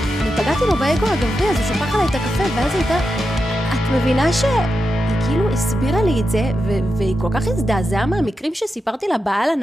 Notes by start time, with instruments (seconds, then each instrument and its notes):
0.03 picked electric bass G2, overdriven electric guitar D3 F#3 A3 D4, kick, open hi-hat
0.20 picked electric bass D2, lead electric guitar E5, kick, open hi-hat
0.37 picked electric bass D2, overdriven electric guitar D3 F#3 A3 D4, lead electric guitar A5, snare, open hi-hat
0.53 picked electric bass G1, overdriven electric guitar G2 D3 G3 B3 D4, lead electric guitar D6, open hi-hat
0.70 picked electric bass G1, overdriven electric guitar G2 D3 G3 B3 D4, lead electric guitar D6, kick, open hi-hat
0.88 open hi-hat
0.96 kick
1.03 picked electric bass G1, overdriven electric guitar G2 D3 G3 B3 D4, snare, open hi-hat
1.21 overdriven electric guitar G2 D3 G3 B3 D4, picked electric bass G2, kick, open hi-hat
1.37 overdriven electric guitar G2 D3 G3 B3 D4, picked electric bass G2, kick, open hi-hat
1.55 picked electric bass G1, lead electric guitar E5, kick, open hi-hat
1.72 picked electric bass G1, overdriven electric guitar G2 D3 G3 B3 D4, lead electric guitar A5, snare, open hi-hat
1.89 picked electric bass B1, overdriven electric guitar G2 D3 G3 B3 D4, lead electric guitar D6, open hi-hat
2.07 picked electric bass A1, overdriven electric guitar A2 E3 A3 C#4 E4, lead electric guitar A5, kick, open hi-hat
2.25 picked electric bass A1, open hi-hat
2.35 kick
2.43 picked electric bass A1, overdriven electric guitar A2 E3 A3 C#4 E4, snare, open hi-hat
2.62 overdriven electric guitar A2 E3 A3 C#4 E4, lead electric guitar E5 G5, kick, open hi-hat
2.80 picked electric bass D2, overdriven electric guitar A2 E3 A3 C#4 E4, lead electric guitar E5 G5, kick, open hi-hat
2.99 picked electric bass A1, lead electric guitar E5 G5, kick, open hi-hat
3.17 picked electric bass A1, overdriven electric guitar A2 E3 A3 C#4 E4, lead electric guitar C#5 E5, snare, open hi-hat
3.37 picked electric bass A1, overdriven electric guitar A2 E3 A3 C#4, lead electric guitar E5, kick, crash
3.42 overdriven electric guitar E4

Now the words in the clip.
אני פגעתי לו באגו הגברי, אז הוא שפך עליי את הקפה, ואז היא הייתה, את מבינה ש... היא כאילו הסבירה לי את זה, ו- והיא כל כך הזדעזעה מהמקרים שסיפרתי לה באהלן